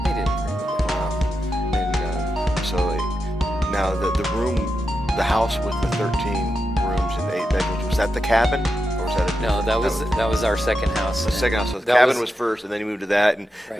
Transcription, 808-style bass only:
\new Staff \with { instrumentName = "808-style bass" } { \clef bass \time 4/4 \key bes \minor \tempo 4 = 143 aes,,8 aes,,8 aes,16 r8 aes,,8. bes,,16 aes,,4~ aes,,16 | aes,,8 aes,,4~ aes,,16 aes,,8. aes,,4. | bes,,8 bes,,4~ bes,,16 bes,,8. f,16 bes,,4~ bes,,16 | bes,,8 bes,,4~ bes,,16 bes,8. bes,,4. |
aes,,8 aes,,8 aes,16 r8 aes,,8. bes,,16 aes,,4~ aes,,16 | aes,,8 aes,,4~ aes,,16 aes,,8. aes,,4. | bes,,8 bes,,4~ bes,,16 bes,,8. f,16 bes,,4~ bes,,16 | }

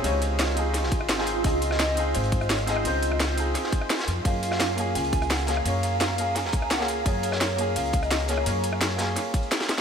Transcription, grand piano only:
\new Staff \with { instrumentName = "Grand piano" } { \time 4/4 \key ges \lydian \tempo 4 = 171 <c ees' f' des''>4. <c' ees' f' aes'>4.~ <c' ees' f' aes'>16 <c' ees' f' aes'>8. | <c' ees' f' aes'>4. <c' ees' f' aes'>2 <c' ees' f' aes'>8 | <c' ees' f' c''>4. <c' ees' f' aes'>4.~ <c' ees' f' aes'>16 r8. | <bes des' f' aes'>4. <bes des' f' aes'>2 <bes des' f' aes'>8 |
<bes des' f' des''>4. <bes des' f' aes'>4.~ <bes des' f' aes'>16 <bes des' f' aes'>8. | <bes des' f' aes'>4. <bes des' f' aes'>2 <bes des' f' aes'>8 | <bes des' f' des''>4. <bes des' f' aes'>4.~ <bes des' f' aes'>16 r8. | }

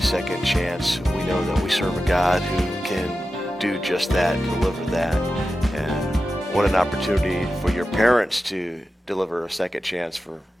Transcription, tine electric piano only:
\new Staff \with { instrumentName = "Tine electric piano" } { \time 4/4 \key c \minor \tempo 4 = 118 << { r1 | r2 r8 f''8 d''8 bes'8 | r1 | r1 | } \\ { <c bes d' ees' f' d''>4. r8 <f ees' g' aes'>8 <f ees' g' aes'>4 <g d' f' c''>8~ | <g d' f' c''>4 r4. <g d' f' c''>4 r8 | <c bes ees' f' d''>4. r8 <f ees' g' aes'>4 r8 <g d' f' c''>8~ | <g d' f' c''>4 r2 r8 <g d' f' c''>8 | } >> }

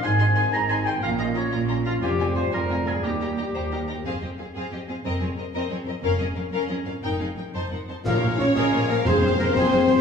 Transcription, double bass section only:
\new Staff \with { instrumentName = "Double bass section" } { \clef bass \time 6/8 \key f \minor \tempo 4. = 120 aes,,4. aes,,4. | bes,,4. bes,,4. | f,,4. f,,4. | ees,4. ees,4. |
f,,8 r2 r8 | f,,8 r2 r8 | f,,8 r2 r8 | f,,8 r4 f,,8 r4 |
\key bes \minor bes,,8 bes,,8 bes,,8 bes,,8 bes,,8 bes,,8 | f,,8 f,,8 f,,8 f,,8 f,,8 f,,8 | }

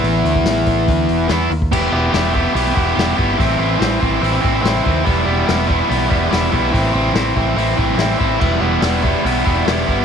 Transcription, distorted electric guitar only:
\new Staff \with { instrumentName = "Distorted electric guitar" } { \time 4/4 \key e \minor \tempo 4 = 143 <e b e'>2. <e b e'>8 r8 | <b e' g'>8 <b e' g'>8 <b e' g'>8 <b e' g'>8 <b e' g'>8 <b e' g'>8 <b e' g'>8 <b e' g'>8 | <e c' e'>8 <e c' e'>8 <e c' e'>8 <e c' e'>8 <e c' e'>8 <e c' e'>8 <e c' e'>8 <e c' e'>8 | <g b e'>8 <g b e'>8 <g b e'>8 <g b e'>8 <g b e'>8 <g b e'>8 <g b e'>8 <g b e'>8 |
<e c' e'>8 <e c' e'>8 <e c' e'>8 <e c' e'>8 <e c' e'>8 <e c' e'>8 <e c' e'>8 <e c' e'>8 | <g b e'>8 <g b e'>8 <g b e'>8 <g b e'>8 <g b e'>8 <g b e'>8 <g b e'>8 <g b e'>8 | }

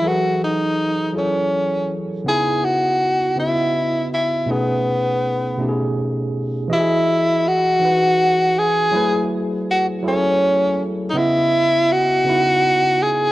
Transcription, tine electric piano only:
\new Staff \with { instrumentName = "Tine electric piano" } { \time 6/8 \key e \major \tempo 4. = 54 <e fis gis' a' b'>4~ <e fis gis' a' b'>16 r16 <fis e' gis' a' cis''>4~ <fis e' gis' a' cis''>16 r16 | <cis b dis' e'>4~ <cis b dis' e'>16 r16 <cis b fis' dis''>4~ <cis b fis' dis''>16 r16 | <b, a cis' dis' gis'>4~ <b, a cis' dis' gis'>16 r16 <b, a cis' dis' g' gis'>4~ <b, a cis' dis' g' gis'>16 r16 | <e fis' g' gis' dis''>4~ <e fis' g' gis' dis''>16 r16 <e dis' fis' b'>4~ <e dis' fis' b'>16 r16 |
<fis a e' gis' b'>4~ <fis a e' gis' b'>16 r16 <fis e' gis' a' cis''>4~ <fis e' gis' a' cis''>16 r16 | <cis b e' dis''>4~ <cis b e' dis''>16 r16 <cis b dis' e'>4~ <cis b dis' e'>16 r16 | }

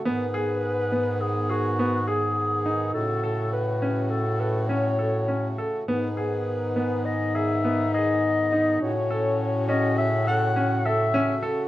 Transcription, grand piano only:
\new Staff \with { instrumentName = "Grand piano" } { \time 5/4 \key fis \dorian \tempo 4 = 103 b8 gis'4 b4 gis'8 b8 gis'4 dis'8~ | dis'8 a'4 cis'4 a'8 cis'8 a'8 cis'8 a'8 | b8 gis'4 b4 gis'8 b8 gis'4 dis'8~ | dis'8 a'4 cis'4 a'8 cis'8 a'8 cis'8 a'8 | }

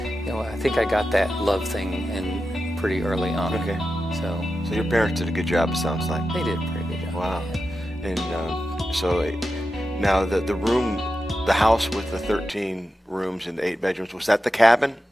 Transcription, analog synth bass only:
\new Staff \with { instrumentName = "Analog synth bass" } { \clef bass \time 4/4 \key d \major \tempo 4 = 96 d,8. cis,8. d,8 d,4. d,8 | e,8. d,8. e,8 e,4. d,8 | e,8. d,8. e,8 e,4. cis,8 | d,8. cis,8. d,8 d,4. cis,8 |
d,8. cis,8. d,8 d,4. g,,8 | }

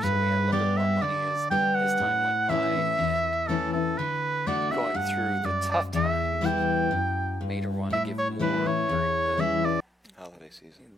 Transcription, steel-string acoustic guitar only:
\new Staff \with { instrumentName = "Steel-string acoustic guitar" } { \time 4/4 \key a \mixolydian \tempo 4 = 122 << { r4 <g b d' g'>4 r4 <g b d' g'>4 | r4 <e a cis' e'>8 <cis' e'>8 r4 <e a cis' e'>8 <cis' e'>8 | r4 <d a d' fis'>8 <d' fis'>8 r2 | r4 <e g b e'>4 r2 |
r4 <e g cis' e'>8 <cis' e'>8 r4 <e g cis' e'>8 <cis' e'>8 | } \\ { g,2 d2 | a,2 e,2 | d2 g,4 fis,4 | e,2 fis,4 g,4 |
a,2 e,2 | } >> }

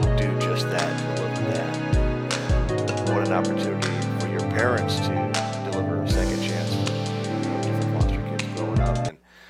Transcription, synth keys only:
\new Staff \with { instrumentName = "Synth keys" } { \time 4/4 \key a \minor \tempo 4 = 79 << { r2. r16 cis''16 <fis' dis''>16 <b' gis''>16~ | <b' gis''>16 r2 r16 a''16 g''16 e''8 d''8 | r1 | } \\ { <b, a gis' cis'' dis''>2.~ <b, a gis' cis'' dis''>8 r8 | <a, g b' c'' d''>1 | <a, g b' c'' d''>2.~ <a, g b' c'' d''>8 <b, a d'' f''>8 | } >> }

